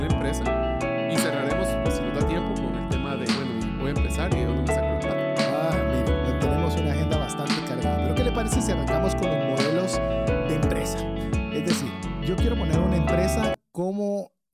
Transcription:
Already playing: E3 C4 D4 G4 G#4 D5 G5
0.10 B1 B2 A3 C#4 E4, kick, closed hi-hat
0.28 A3
0.45 E3 G4 E5, closed hi-hat
0.63 A3
0.81 A1 C#4 E4 C#5, closed hi-hat
0.98 A3
1.15 B2 A3 C#4 E4 C#5, snare, closed hi-hat
1.32 A3
1.50 A1 E3 E4 C#5, closed hi-hat
1.68 A3
1.85 E1 D3 C#4 B4, kick, closed hi-hat
2.03 A3
2.20 F#1 F#2 A3 C#4 E4 A4, kick, closed hi-hat
2.38 A3
2.56 E3, closed hi-hat
2.74 A3
2.91 F#1 C#4, kick, closed hi-hat
3.10 A3
3.26 F#2, snare, closed hi-hat
3.44 A3
3.61 F#1 E3, closed hi-hat
3.80 A3
3.96 C#2 C#4, kick, closed hi-hat
4.15 A3
4.31 D2 D3 B3 C#4 E4 F#4, kick, closed hi-hat
4.49 B3
4.66 F#3 A4 E5, closed hi-hat
4.82 B3
5.00 C#2 C#4 E4 C#5, closed hi-hat
5.18 B3
5.36 D3 E4 C#5, snare, closed hi-hat
5.54 B3
5.72 C#2 F#3 E4 C#5, closed hi-hat
5.90 B3
6.07 D2 D3 C#4 B4, kick, closed hi-hat
6.24 B3
6.41 E2 E3 G3 A3 D4 A4 F#5, kick, closed hi-hat
6.58 D4
6.77 A3, closed hi-hat
6.94 D4
7.11 E2 G4, kick, closed hi-hat
7.28 D4
7.46 E3, closed hi-hat
7.50 snare
7.62 D4
7.81 E2 G3 A3 D4 F#5, closed hi-hat
7.99 D4
8.16 A1 G4, kick, closed hi-hat
8.35 D4
8.52 B1 B2 A3 C#4 E4, kick, closed hi-hat
8.69 A3
8.87 E3 G4 E5, closed hi-hat
9.05 A3
9.23 A1 C#4 E4 C#5, closed hi-hat
9.41 A3
9.57 B2 E4 C#5, snare, closed hi-hat
9.75 A3
9.92 A1 E3 E4 C#5, closed hi-hat
10.10 A3
10.27 E1 D3 C#4 B4, kick, closed hi-hat
10.46 A3
10.63 F#1 F#2 A3 C#4 E4 A4, kick, closed hi-hat
10.80 A3
10.98 E3, closed hi-hat
11.16 A3
11.33 F#1 C#4, kick, closed hi-hat
11.52 A3
11.68 F#2, snare, closed hi-hat
11.86 A3
12.03 F#1 E3, closed hi-hat
12.22 A3
12.38 C#2 C#4, kick, closed hi-hat
12.57 A3
12.73 D2 D3 E3 A3 B3 E4, kick, closed hi-hat
12.92 C#4
13.07 B3 G4 E5, closed hi-hat
13.26 C#4
13.43 C#2 E4 F#4 C#5, closed hi-hat

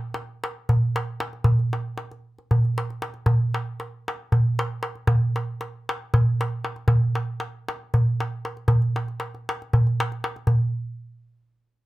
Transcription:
0.14 darbuka tek
0.44 darbuka tek
0.69 darbuka dum
0.96 darbuka tek
1.20 darbuka tek
1.33 darbuka tek
1.44 darbuka dum
1.59 darbuka tek
1.73 darbuka tek
1.98 darbuka tek
2.11 darbuka tek
2.38 darbuka tek
2.51 darbuka dum
2.65 darbuka tek
2.78 darbuka tek
2.90 darbuka tek
3.02 darbuka tek
3.14 darbuka tek
3.26 darbuka dum
3.54 darbuka tek
3.80 darbuka tek
4.08 darbuka tek
4.32 darbuka dum
4.59 darbuka tek
4.83 darbuka tek
4.95 darbuka tek
5.07 darbuka dum
5.36 darbuka tek
5.61 darbuka tek
5.89 darbuka tek
6.14 darbuka dum
6.41 darbuka tek
6.65 darbuka tek
6.76 darbuka tek
6.88 darbuka dum
7.15 darbuka tek
7.40 darbuka tek
7.68 darbuka tek
7.94 darbuka dum
8.20 darbuka tek
8.45 darbuka tek
8.57 darbuka tek
8.68 darbuka dum
8.82 darbuka tek
8.96 darbuka tek
9.08 darbuka tek
9.20 darbuka tek
9.34 darbuka tek
9.49 darbuka tek
9.62 darbuka tek
9.73 darbuka dum
9.87 darbuka tek
10.00 darbuka tek
10.12 darbuka tek
10.24 darbuka tek
10.36 darbuka tek
10.47 darbuka dum

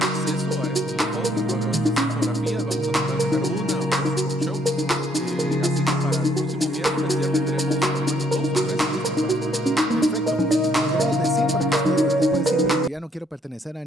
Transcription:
Already playing: C#3 F#3 D#4 A#4
0.02 F#4, clap, shaker
0.15 shaker
0.26 D#4, shaker
0.39 shaker
0.51 A#2 G#3 A#4, shaker
0.63 D#4, shaker
0.75 F#4, shaker
0.88 shaker
0.99 D#4, clap, shaker
1.13 shaker
1.24 A#4, shaker
1.36 D#4, shaker
1.48 F#4, shaker
1.61 shaker
1.73 D#3, shaker
1.85 D#4, shaker
1.97 C#4, clap, shaker
2.10 D#5, shaker
2.22 D#4, shaker
2.35 shaker
2.46 C#3 F#3 A#4, shaker
2.58 D#4, shaker
2.70 F#4, shaker
2.83 shaker
2.95 D#4, clap, shaker
3.08 shaker
3.19 A#4, shaker
3.31 D#4, shaker
3.44 F#4, shaker
3.57 shaker
3.68 D#4, shaker
3.81 shaker
3.92 A#4, clap, shaker
4.05 D#4, shaker
4.17 F#4, shaker
4.30 shaker
4.41 C#3 F3 D#4 G#4, shaker
4.54 shaker
4.66 A#4, shaker
4.78 D#4, shaker
4.90 F4, clap, shaker
5.03 shaker
5.14 D#4, shaker
5.27 shaker
5.39 A#4, shaker
5.51 D#4, shaker
5.63 F4, shaker
5.76 shaker
5.87 D#4, clap, shaker
6.01 shaker
6.12 A#4, shaker
6.24 D#4, shaker
6.36 C#3 F#3 D#4 F#4 A#4, shaker
6.49 shaker
6.60 D#4, shaker
6.74 shaker
6.85 A#4, clap, shaker
6.97 D#4, shaker
7.09 F#4, shaker
7.22 shaker
7.34 D#4, shaker
7.47 shaker
7.58 A#4, shaker
7.70 D#4, shaker
7.82 F#4, clap, shaker
7.96 shaker
8.07 D#4, shaker
8.20 shaker
8.31 A#2 G#3 A#4, shaker
8.43 D#4, shaker
8.56 F#4, clap, shaker
8.69 shaker
8.80 D#4, clap, shaker
8.93 shaker
9.04 A#4, shaker
9.17 D#4, shaker
9.29 F#4, shaker
9.42 shaker
9.53 A#4, shaker
9.65 C#4, shaker
9.78 D#4, clap, shaker
9.90 A#3, shaker
10.02 D#4, shaker
10.15 shaker
10.26 C#3 F#3 A#4 D#5, shaker
10.39 D#4, high conga, low conga, shaker
10.51 D#4, high bongo, shaker
10.64 shaker
10.75 D#4, clap, shaker
10.88 shaker
10.99 A#4 F5, high bongo, high conga, shaker
11.12 D#4, shaker
11.24 D#4, shaker
11.37 shaker
11.48 D#4, shaker
11.61 high conga, shaker
11.72 A#4 C#5, clap, shaker
11.85 D#4, low conga, shaker
11.97 D#4, shaker
12.10 shaker
12.21 F3 D#4 G#4, shaker
12.34 high conga, low conga, shaker
12.46 A#4 B4, high bongo, shaker
12.58 D#4, shaker
12.70 D#4, clap, shaker
12.83 shaker

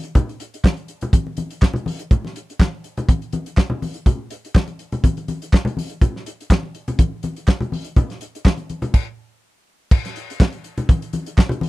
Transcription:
0.03 closed hi-hat
0.15 kick, closed hi-hat, muted conga, low conga
0.29 closed hi-hat
0.40 closed hi-hat
0.54 closed hi-hat
0.64 kick, snare, clap, muted conga, high conga
0.77 closed hi-hat
0.88 closed hi-hat
1.01 closed hi-hat, low conga
1.13 kick, closed hi-hat, high conga
1.27 muted conga
1.37 closed hi-hat, high conga
1.50 closed hi-hat
1.62 kick, snare, clap, muted conga
1.74 closed hi-hat, low conga
1.86 open hi-hat, high conga
1.99 closed hi-hat
2.11 kick, closed hi-hat, muted conga, low conga
2.25 snare, muted conga
2.36 closed hi-hat
2.50 closed hi-hat
2.59 kick, snare, clap, muted conga, high conga
2.84 closed hi-hat
2.97 closed hi-hat, low conga
3.09 kick, closed hi-hat, muted conga, high conga
3.22 closed hi-hat
3.33 closed hi-hat, high conga
3.46 closed hi-hat
3.57 kick, snare, clap
3.70 low conga
3.82 open hi-hat, high conga
3.94 closed hi-hat
4.06 kick, closed hi-hat, low conga
4.30 closed hi-hat
4.45 closed hi-hat
4.55 kick, snare, clap, high conga
4.67 closed hi-hat, muted conga
4.79 closed hi-hat
4.92 closed hi-hat, low conga
5.04 kick, closed hi-hat, muted conga, high conga
5.17 closed hi-hat, muted conga
5.28 closed hi-hat, high conga
5.42 closed hi-hat
5.53 kick, snare, clap
5.65 closed hi-hat, low conga
5.77 open hi-hat, high conga
5.90 closed hi-hat
6.01 kick, closed hi-hat, muted conga, low conga
6.16 snare
6.26 closed hi-hat
6.41 closed hi-hat
6.50 kick, snare, clap, muted conga, high conga
6.63 muted conga
6.75 closed hi-hat
6.88 closed hi-hat, low conga
6.99 kick, closed hi-hat, muted conga, high conga
7.23 closed hi-hat, high conga
7.36 closed hi-hat
7.48 kick, snare, clap, muted conga
7.61 closed hi-hat, muted conga, low conga
7.72 open hi-hat, high conga
7.84 closed hi-hat
7.96 kick, closed hi-hat, muted conga, low conga
8.10 snare, closed hi-hat
8.21 closed hi-hat
8.35 closed hi-hat
8.45 kick, snare, clap, high conga
8.57 closed hi-hat, muted conga
8.69 closed hi-hat, high conga
8.82 closed hi-hat, low conga
8.94 kick, crash
9.91 kick, crash
10.05 snare, closed hi-hat
10.16 closed hi-hat
10.30 closed hi-hat
10.40 kick, snare, clap, high conga
10.52 closed hi-hat
10.64 closed hi-hat
10.77 closed hi-hat, low conga
10.89 kick, closed hi-hat, muted conga, high conga
11.02 closed hi-hat
11.13 closed hi-hat, high conga
11.26 closed hi-hat
11.38 kick, snare, clap, muted conga
11.49 closed hi-hat, low conga
11.61 open hi-hat, high conga

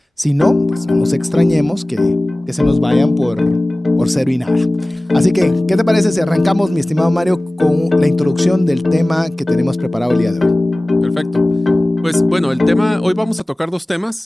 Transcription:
0.41 F3 A#3 D4 G4
0.88 F3 A#3 D4 G4
1.35 F3 A#3 D4 G4
1.97 F3 A#3 D4 G4
2.60 F3 A#3 D4 A4
2.91 F3 A#3 D4 A4
3.39 F3 A#3 D4 A4
3.85 F3 A#3 D4 A4
4.47 F3 A#3 D4 A4
5.10 F3 A#3 D4 A4
5.41 F3 C4 E4 A4
5.89 F3 C4 E4 A4
6.35 F3 C4 E4 A4
6.97 F3 C4 E4 A4
7.60 F3 C4 E4 A4
7.91 F3 C4 E4 A4
8.39 F3 C4 E4 A4
8.85 F3 C4 E4 A4
9.48 F3 C4 E4 A4
10.10 F3 C4 E4 A4
10.41 F3 A#3 D4 G4
10.89 F3 A#3 D4 G4
11.35 F3 A#3 D4 G4
11.66 F3 A#3 D4 G4
12.14 F3 A#3 D4 G4
12.60 F3 A#3 D4 A4

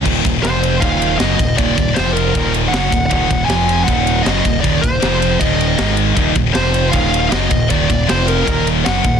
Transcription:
0.03 D#1 D#2 A#2 D#3, kick, crash
0.23 D#1 D#2 A#2, kick, ride
0.41 F1 F2 C3 F3 C5, ride
0.45 snare
0.63 ride
0.80 D#1 D#2 A#2 D#3 F5, kick, ride
1.02 ride
1.18 F#1 F#2 C#3 F#3 D#5, snare, ride
1.39 D#1 D#2 A#2, kick, ride
1.56 D#1 D#2 A#2 D#3 D5, kick, ride
1.77 D#1 D#2 A#2, kick, ride
1.94 F1 F2 C3 F3 C5, snare, ride
2.13 A#4
2.17 ride
2.33 D#1 D#2 A#2 D#3, kick, ride
2.54 ride
2.68 F#1 F#2 C#3 F#3 F#5
2.74 snare, ride
2.91 D#1 D#2 A#2, kick, ride
3.06 D#2 F#5
3.10 D#1 A#2 D#3, kick, ride
3.29 D#1 D#2 A#2, kick, ride
3.45 F1 F2 C3 F3 G#5
3.50 snare, ride
3.69 ride
3.84 D#2 A#2 D#3 F#5, kick
3.88 D#1, ride
4.07 ride
4.23 F#2 C#3 F#3 D#5, snare, ride
4.27 F#1
4.44 D#1 D#2 A#2, kick, ride
4.60 D#2 A#2 D#3 D5, kick, ride
4.65 D#1
4.81 D#1 D#2 A#2 C5, kick, ride
5.02 F1 F2 C3 F3, snare, ride
5.22 ride
5.39 D#1 D#2 A#2 D#3 D#5, kick, ride
5.61 ride
5.78 G#1 G#2 D#3 G#3, snare, ride
5.97 ride
6.13 D#1 D#2 A#2 D#3, kick, ride
6.33 D#1 D#2 A#2, kick, ride
6.53 F1 F2 C3 F3 C5, snare, ride
6.74 ride
6.91 D#1 D#2 A#2 D#3 F5, kick, ride
7.14 ride
7.29 F#1 F#2 C#3 F#3 D#5, snare, ride
7.50 D#1 D#2 A#2, kick, ride
7.70 D#1 D#2 A#2 D#3 D5, kick, ride
7.88 D#1 D#2 A#2, kick, ride
8.06 F2 C3 F3 C5, snare, ride
8.11 F1
8.27 A#4, ride
8.46 D#1 D#2 A#2 D#3, kick, ride
8.67 ride
8.84 F#1 F#2 C#3 F#3 F#5, snare, ride
9.03 D#1 D#2 A#2, kick, ride

